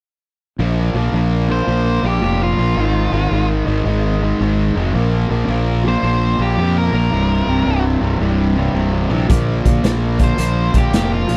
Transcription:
0.59 0.90 A#1 medium
0.59 0.93 A#2 medium
0.59 0.95 F3 medium
0.59 0.95 A#3 medium
0.94 1.11 A#1 medium
0.94 1.12 A#2 medium
0.94 1.13 F3 medium
0.94 1.14 A#3 medium
1.12 1.60 A#1 medium
1.12 1.48 A#2 medium
1.12 1.49 F3 medium
1.12 1.49 A#3 medium
1.49 1.66 A#2 medium
1.49 1.67 F3 medium
1.49 1.67 A#3 medium
1.49 2.04 C5 medium
1.67 1.99 A#1 medium
1.67 2.01 A#2 medium
1.67 2.02 F3 medium
1.67 2.03 A#3 loud
2.02 2.20 A#1 medium
2.02 2.21 A#2 medium
2.02 2.21 F3 medium
2.02 2.22 A#3 medium
2.02 2.40 G4 medium
2.22 2.53 F1 medium
2.22 2.57 A#2 medium
2.22 2.58 F3 medium
2.22 2.58 A#3 medium
2.43 3.47 F4 medium
2.58 2.74 A#1 medium
2.58 2.76 A#2 medium
2.58 2.76 F3 medium
2.58 2.76 A#3 medium
2.77 3.08 G#1 medium
2.77 3.12 G#2 medium
2.77 3.12 D#3 medium
2.77 3.13 G#3 medium
3.12 3.29 G#1 medium
3.12 3.30 G#2 medium
3.12 3.31 D#3 medium
3.12 3.32 G#3 medium
3.31 3.62 G#1 medium
3.31 3.66 G#2 medium
3.31 3.66 D#3 medium
3.31 3.67 G#3 medium
3.67 3.83 G#1 medium
3.67 3.84 G#2 medium
3.67 3.85 D#3 medium
3.67 3.86 G#3 medium
3.85 4.32 G#1 medium
3.85 4.20 G#2 medium
3.85 4.21 D#3 medium
3.85 4.22 G#3 medium
4.22 4.39 G#2 medium
4.22 4.39 D#3 medium
4.22 4.40 G#3 loud
4.40 4.71 G#1 medium
4.40 4.75 G#2 medium
4.40 4.75 D#3 medium
4.40 4.76 G#3 medium
4.76 4.92 F1 medium
4.76 4.93 G#2 medium
4.76 4.94 D#3 medium
4.76 4.94 G#3 medium
4.93 5.25 A#1 medium
4.93 5.29 A#2 medium
4.93 5.29 F3 loud
4.93 5.30 A#3 medium
5.30 5.46 A#1 medium
5.30 5.47 A#2 medium
5.30 5.48 F3 medium
5.30 5.49 A#3 medium
5.48 5.95 A#1 medium
5.48 5.83 A#2 medium
5.48 5.83 F3 medium
5.48 5.84 A#3 medium
5.84 6.01 A#2 medium
5.84 6.02 F3 medium
5.84 6.03 A#3 medium
5.88 6.40 C5 medium
6.03 6.34 A#1 medium
6.03 6.38 A#2 medium
6.03 6.38 F3 loud
6.03 6.39 A#3 medium
6.39 6.55 A#1 medium
6.39 6.56 A#2 medium
6.39 6.58 F3 medium
6.39 6.58 A#3 medium
6.39 6.76 G4 loud
6.58 6.89 F2 medium
6.58 6.92 A#2 medium
6.58 6.93 F3 medium
6.58 6.94 A#3 medium
6.78 7.83 A#4 medium
6.93 7.09 A#1 medium
6.93 7.11 A#2 medium
6.93 7.12 F3 medium
6.93 7.12 A#3 medium
7.11 7.43 C1 medium
7.11 7.46 C2 medium
7.11 7.47 G2 medium
7.11 7.47 C3 loud
7.47 7.64 C1 medium
7.47 7.64 C2 medium
7.47 7.65 G2 medium
7.47 7.66 C3 medium
7.65 7.97 C1 medium
7.65 7.99 C2 medium
7.65 8.01 G2 medium
7.65 8.01 C3 medium
8.01 8.18 C1 medium
8.01 8.19 C2 medium
8.01 8.19 G2 medium
8.01 8.20 C3 medium
8.20 8.68 C1 medium
8.20 8.55 C2 medium
8.20 8.56 G2 medium
8.20 8.56 C3 medium
8.56 8.73 C2 medium
8.56 8.74 G2 medium
8.56 8.74 C3 medium
8.74 9.06 C1 medium
8.74 9.09 C2 medium
8.74 9.09 G2 medium
8.74 9.10 C3 medium
9.10 9.27 A#1 medium
9.10 9.28 C2 medium
9.10 9.29 G2 medium
9.10 9.29 C3 medium
9.28 9.61 A#1 medium
9.28 9.63 A#2 medium
9.28 9.65 F3 medium
9.28 9.65 A#3 medium
9.28 kick medium
9.28 closed hi-hat medium
9.65 9.82 A#1 medium
9.65 9.82 A#2 medium
9.65 9.83 F3 medium
9.65 9.84 A#3 medium
9.65 kick medium
9.65 closed hi-hat medium
9.83 10.31 A#1 medium
9.83 10.18 A#2 medium
9.83 10.18 F3 medium
9.83 10.19 A#3 medium
9.83 snare loud
9.83 closed hi-hat medium
10.19 10.36 A#2 medium
10.19 10.37 F3 medium
10.19 10.38 A#3 medium
10.19 kick medium
10.19 closed hi-hat medium
10.24 10.75 C5 medium
10.37 10.70 A#1 medium
10.37 10.72 A#2 medium
10.37 10.73 F3 medium
10.37 10.74 A#3 loud
10.37 closed hi-hat medium
10.73 10.91 A#1 medium
10.73 10.91 A#2 medium
10.73 10.92 F3 medium
10.73 10.92 A#3 medium
10.73 kick medium
10.73 closed hi-hat medium
10.78 11.12 G4 medium
10.93 11.24 F1 medium
10.93 11.27 A#2 medium
10.93 11.28 F3 medium
10.93 11.29 A#3 medium
10.93 snare loud
10.93 closed hi-hat medium
11.14 11.37 F4 medium
11.28 11.37 A#1 medium
11.28 11.37 A#2 medium
11.28 11.37 F3 medium
11.28 11.37 A#3 medium
11.28 closed hi-hat medium

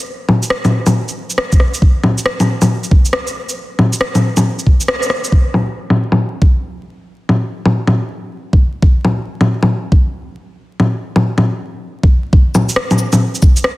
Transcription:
0.29 low bongo soft
0.43 shaker medium
0.50 cross-stick loud
0.65 low bongo medium
0.65 shaker soft
0.86 low bongo medium
0.86 shaker medium
1.08 shaker soft
1.30 shaker medium
1.38 cross-stick loud
1.52 kick loud
1.52 shaker soft
1.60 cross-stick medium
1.74 shaker medium
1.82 kick loud
2.03 low bongo medium
2.18 shaker medium
2.26 cross-stick loud
2.40 low bongo medium
2.40 shaker soft
2.62 low bongo medium
2.62 shaker medium
2.84 shaker soft
2.91 kick loud
3.05 shaker medium
3.13 cross-stick loud
3.27 shaker soft
3.49 shaker medium
3.79 low bongo medium
3.93 shaker medium
4.01 cross-stick loud
4.15 low bongo medium
4.15 shaker soft
4.37 low bongo medium
4.37 shaker medium
4.59 shaker soft
4.67 kick medium
4.81 shaker medium
4.88 cross-stick loud
5.03 shaker soft
5.10 cross-stick medium
5.25 shaker medium
5.32 kick loud
5.54 low bongo soft
5.90 low bongo medium
6.12 low bongo medium
6.42 kick medium
7.29 low bongo soft
7.65 low bongo medium
7.87 low bongo medium
8.53 kick loud
8.82 kick loud
9.05 low bongo soft
9.41 low bongo medium
9.63 low bongo medium
9.92 kick loud
10.80 low bongo soft
11.16 low bongo medium
11.38 low bongo medium
12.03 kick loud
12.33 kick loud
12.55 low bongo medium
12.55 cabasa medium
12.69 shaker medium
12.76 cross-stick loud
12.91 low bongo medium
12.91 shaker soft
12.98 cabasa medium
13.13 low bongo medium
13.13 shaker medium
13.35 shaker soft
13.42 kick loud
13.42 cabasa medium
13.57 shaker medium
13.64 cross-stick loud

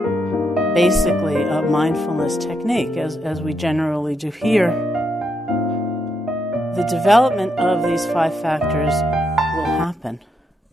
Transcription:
0.04 0.30 G2 soft
0.04 0.57 A#4 medium
0.32 0.55 G3 soft
0.32 0.56 A#3 soft
0.32 0.56 D#4 soft
0.57 0.81 G3 soft
0.57 0.81 A#3 soft
0.57 0.81 D#4 soft
0.57 0.81 D#5 medium
0.82 1.07 G3 soft
0.82 1.08 A#3 soft
0.82 1.08 D#4 soft
0.82 1.09 D#5 medium
1.08 1.36 G2 soft
1.08 1.36 D5 medium
1.35 1.61 G3 soft
1.35 1.61 A#3 soft
1.35 1.62 D#4 soft
1.35 1.63 C5 medium
1.63 1.89 G3 soft
1.63 1.89 A#3 soft
1.63 1.89 D#4 soft
1.63 1.91 A#4 medium
1.91 2.17 G3 soft
1.91 2.17 A#3 soft
1.91 2.17 D#4 soft
1.91 2.19 G4 soft
2.18 2.59 F3 soft
2.18 2.65 C4 soft
2.18 2.65 F4 soft
2.18 2.76 A#4 medium
2.75 3.15 C3 soft
2.75 3.87 A4 soft
3.32 3.71 F2 soft
4.41 5.46 A#2 soft
4.41 5.45 A#3 soft
4.41 5.45 D4 soft
4.41 5.46 F4 soft
4.41 4.69 D5 medium
4.68 4.95 D#5 medium
4.95 5.22 F5 medium
5.21 5.49 G5 medium
5.48 6.51 A2 soft
5.48 6.50 C4 soft
5.48 6.51 D#4 soft
5.48 6.51 F4 soft
5.48 6.28 F5 medium
6.28 6.54 D#5 medium
6.53 8.58 A#2 soft
6.53 6.79 D5 medium
6.78 7.05 F5 medium
7.05 7.32 D#5 medium
7.30 7.57 D5 medium
7.57 8.58 A#3 soft
7.57 8.58 D4 soft
7.57 8.58 F4 soft
7.57 7.84 F5 medium
7.84 8.10 C5 medium
8.09 8.61 D5 medium
8.61 9.84 D#2 medium
8.61 8.87 D#5 medium
8.87 9.13 F5 medium
9.13 9.39 G5 medium
9.38 9.65 A5 medium
9.65 9.84 A#3 soft
9.65 9.84 D#4 soft
9.65 9.84 G4 soft
9.65 9.84 G5 medium

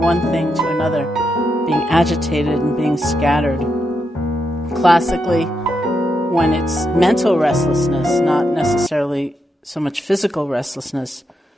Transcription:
0.00 0.16 D#2 medium
0.00 0.56 G#5 medium
0.06 0.58 G#4 medium
0.23 0.63 E3 soft
0.23 0.63 G3 soft
0.23 0.63 C#4 soft
0.23 0.63 D#4 medium
0.59 1.18 B5 medium
0.63 1.14 B4 medium
0.79 1.28 G#2 medium
1.16 1.70 A#4 medium
1.16 1.74 A#5 loud
1.35 1.75 G#3 medium
1.35 1.75 A#3 soft
1.35 1.75 B3 soft
1.35 1.76 F#4 medium
1.72 2.82 G#4 medium
1.72 2.81 G#5 medium
1.91 2.40 D#2 medium
2.46 2.87 G#3 medium
2.46 2.87 A#3 soft
2.46 2.87 B3 soft
2.46 2.86 F#4 medium
2.85 2.92 F#4 medium
2.85 2.90 F#5 medium
3.02 3.52 D#2 medium
3.02 4.12 G#4 medium
3.02 4.10 G#5 medium
3.58 3.99 G#3 soft
3.58 3.99 A#3 soft
3.58 3.99 B3 soft
3.58 3.99 F#4 medium
4.15 4.64 D#2 medium
4.71 5.11 G#3 medium
4.71 5.11 A#3 soft
4.71 5.11 B3 soft
4.71 5.09 F#4 medium
5.08 5.62 F#4 medium
5.08 5.67 F#5 medium
5.28 5.76 G#2 medium
5.66 5.83 B4 medium
5.66 5.82 B5 medium
5.83 6.24 F#3 medium
5.83 6.24 G#3 soft
5.83 6.24 B3 medium
5.83 6.36 A#4 medium
5.83 6.40 A#5 medium
6.37 6.88 D#2 medium
6.37 6.87 D#3 medium
6.37 6.76 G#4 medium
6.37 6.78 G#5 medium
6.76 7.48 F#4 medium
6.76 7.46 F#5 medium
6.94 7.35 F#3 medium
6.94 7.35 G#3 medium
6.94 7.35 B3 medium
7.48 7.99 C#2 medium
7.48 7.99 F3 medium
7.48 8.03 D#4 medium
7.48 8.07 D#5 medium
8.04 8.46 F3 medium
8.04 8.47 B3 soft
8.04 8.47 C#4 medium
8.04 8.60 F4 medium
8.04 8.57 F5 medium
8.60 8.86 G#1 medium
8.60 8.86 G#2 medium
8.60 8.86 F5 medium
8.64 8.86 F4 medium

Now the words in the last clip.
one thing to another, being agitated and being scattered. Classically, when it's mental restlessness, not necessarily so much physical restlessness,